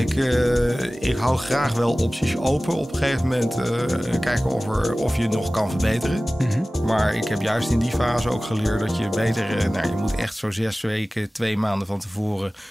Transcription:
Already playing: grand piano D#3 G3 A#3 D4 F4, clean electric guitar D#3 A#3 D4 G4
0.08 analog synth bass D#2, shaker
0.22 shaker
0.30 analog synth bass D#2, clean electric guitar D#3 A#3 D4 G4, grand piano D#3 G3 A#3 D4 F4, shaker
0.45 analog synth bass D#1, shaker
0.55 analog synth bass D#1, shaker
0.68 grand piano D#3 G3 A#3 D4 F4, shaker
0.80 shaker
0.93 shaker
1.02 analog synth bass A#1, grand piano D#3 G3 A#3 D4 F4, shaker
1.17 shaker
1.26 analog synth bass F2, clean electric guitar D#3 A#3 C4 F4, shaker
1.41 shaker
1.50 grand piano D#3 G3 A#3 C4 F4, shaker
1.64 analog synth bass A#2, shaker
1.74 clean electric guitar D#3 A#3 C4 F4, shaker
1.87 grand piano D#3 G3 A#3 C4 F4, shaker
1.98 analog synth bass F2, shaker
2.12 shaker
2.21 analog synth bass F2, grand piano D#3 G3 A#3 C4 F4, clean electric guitar D#3 A#3 C4 F4, shaker
2.36 shaker
2.46 analog synth bass F1, shaker
2.58 grand piano D#3 G3 A#3 C4 F4, shaker
2.70 shaker
2.84 shaker
2.93 analog synth bass D#2, grand piano D#3 G3 A#3 C4 F4, clean electric guitar A#3 C4 F4, shaker
3.07 shaker
3.16 analog synth bass F2, clean electric guitar D#3 A#3 C4 F4, shaker
3.31 shaker
3.40 grand piano D#3 G3 A#3 C4 F4, shaker
3.54 analog synth bass A#2, shaker
3.66 shaker
3.78 grand piano D#3 G3 A#3 C4 F4, shaker
3.89 analog synth bass F2, shaker
4.02 shaker
4.11 analog synth bass F2, clean electric guitar D#3 A#3 C4 F4, grand piano D#3 G3 A#3 C4 F4, shaker
4.26 analog synth bass C2, shaker
4.36 analog synth bass C2, shaker
4.49 grand piano D#3 G3 A#3 C4 F4, shaker
4.61 shaker
4.73 analog synth bass F1, shaker
4.84 grand piano D#3 G3 A#3 C4 F4, shaker
4.98 shaker
5.07 analog synth bass D2, clean electric guitar A3 C4 F4, shaker
5.22 shaker
5.31 grand piano D3 F3 A3 C4 F4, shaker
5.45 analog synth bass F2, shaker
5.55 clean electric guitar A3 C4 F4, shaker
5.68 grand piano D3 F3 A3 C4 F4, shaker
5.79 analog synth bass D2, shaker
5.93 shaker
6.02 analog synth bass D2, grand piano D3 F3 A3 C4 F4, clean electric guitar A3 C4 F4, shaker
6.17 shaker
6.27 analog synth bass D1, shaker
6.40 grand piano D3 F3 A3 C4 F4, shaker
6.51 shaker
6.64 shaker
6.74 analog synth bass D#2, grand piano D#3 G3 A#3 D4 F4, clean electric guitar A#3 D4 G4, shaker
6.88 shaker
6.98 analog synth bass D#2, clean electric guitar D#3 A#3 D4 G4, shaker
7.12 shaker
7.21 grand piano D#3 G3 A#3 D4 F4, shaker
7.35 analog synth bass G2, shaker
7.45 clean electric guitar D#3 A#3 D4 G4, shaker
7.58 grand piano D#3 G3 A#3 D4 F4, shaker
7.69 analog synth bass D#2, tambourine, shaker
7.84 shaker
7.93 analog synth bass D#2, clean electric guitar D#3 A#3 D4 G4, grand piano D#3 G3 A#3 D4 F4, shaker
8.07 analog synth bass D#1, shaker
8.17 analog synth bass D#1, shaker
8.30 grand piano D#3 G3 A#3 D4 F4, shaker
8.42 tambourine, shaker
8.54 tambourine, shaker
8.64 analog synth bass A#1, grand piano D#3 G3 A#3 D4 F4, clean electric guitar A#3 D4 G4, shaker
8.79 shaker
8.88 analog synth bass F2, clean electric guitar D#3 A#3 C4 F4, shaker
9.03 shaker
9.12 grand piano D#3 G3 A#3 C4 F4, tambourine, shaker
9.26 analog synth bass A#2, tambourine, shaker
9.36 clean electric guitar D#3 A#3 C4 F4, shaker
9.49 grand piano D#3 G3 A#3 C4 F4, shaker
9.60 analog synth bass F2, tambourine, shaker
9.74 shaker
9.83 analog synth bass F2, grand piano D#3 G3 A#3 C4 F4, clean electric guitar D#3 A#3 C4 F4, shaker
9.98 shaker
10.07 analog synth bass F1, shaker
10.20 grand piano D#3 G3

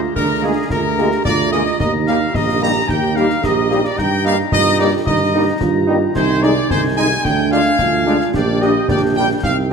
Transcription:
Already playing: euphonium F4, woodwind section G#4 A#5
0.16 tuba D2, euphonium D4, woodwind section G#4 A#5, trumpet section A#4, concert bass drum, snare
0.42 trombone section G#3 A#3, french horn section A#3 F4 G#4, trumpet section G#4
0.70 tuba D2, euphonium F4, woodwind section G#4 A#5, trumpet section A#4, concert bass drum, snare
0.98 trombone section G#3 A#3, french horn section A#3 F4 G#4, euphonium G4, snare
1.11 snare
1.25 tuba D2, euphonium F4, woodwind section G#4 A#5, trumpet section D5, concert bass drum, snare
1.52 trombone section G#3 A#3, french horn section A#3 F4 G#4, trumpet section D#5, snare
1.66 snare
1.80 tuba D#2, euphonium D#4, woodwind section G4 A#5, trumpet section D#5, concert bass drum, snare, crash
2.07 trombone section G3 A#3, french horn section A#3 D#4 G4, trumpet section F5, snare
2.34 tuba A#1, euphonium G4, woodwind section G4 A#5, trumpet section D#5, concert bass drum, snare
2.62 trombone section G3 A#3, french horn section A#3 D#4 G4, trumpet section A#5
2.88 tuba D#2, euphonium D#4, woodwind section G4 A#5, trumpet section G5, concert bass drum, snare
3.16 trombone section G3 A#3, french horn section A#3 D#4 G4, trumpet section F5, snare
3.30 snare
3.42 tuba A#1, euphonium G4, woodwind section G4 A#5, trumpet section D#5, concert bass drum, snare
3.71 trombone section G3 A#3, french horn section A#3 D#4 G4, snare
3.85 trumpet section D5, snare
3.97 tuba G2, woodwind section D#4 A#5, trumpet section G5, concert bass drum, snare
4.25 trombone section G3 D#4, french horn section A#3 D#4 G4, trumpet section F5, snare
4.52 tuba G2, woodwind section D#4 A#5, euphonium F4, trumpet section D#5, concert bass drum, snare
4.78 trombone section G3 D#4, french horn section A#3 D#4 G4, trumpet section D5
5.06 tuba G2, euphonium D#4, woodwind section D#4 A#5, trumpet section D#5, concert bass drum, snare
5.34 trombone section G3 D#4, french horn section A#3 D#4 G4, euphonium G4
5.61 tuba G2, euphonium F4, concert bass drum, snare
5.87 trombone section G3 D#4, french horn section A#3 D#4 G4
6.15 tuba C2, euphonium D#4, woodwind section D#4 G#5, trumpet section C5, concert bass drum, snare, crash
6.42 trombone section G#3 D#4, french horn section G#3 D#4 G#4, trumpet section D5, snare
6.69 tuba C2, woodwind section D#4 G#5, trumpet section C5, concert bass drum, snare
6.97 trombone section G#3 D#4, french horn section G#3 D#4 G#4, trumpet section G#5
7.24 tuba D2, woodwind section D4 G#5, euphonium D4, trumpet section G5, concert bass drum, snare
7.52 trombone section G#3 D4, french horn section G#3 D4 F4, trumpet section F5, snare
7.66 snare
7.79 tuba D2, euphonium F4, concert bass drum, snare
8.06 trombone section G#3 D4, french horn section G#3 D4 F4, snare
8.21 snare
8.33 tuba A#1, woodwind section D4 G5, euphonium G4, trumpet section D5, concert bass drum, snare
8.61 trombone section G3 D4, french horn section G3 D4 G4, trumpet section D#5, snare
8.88 tuba A#1, woodwind section D4 G5, trumpet section D5, concert bass drum, snare
9.16 french horn section G3 D4 G4, trombone section G3 D4, trumpet section G5
9.43 tuba C2, woodwind section C4 G5, euphonium D#4, trumpet section F5, concert bass drum, snare

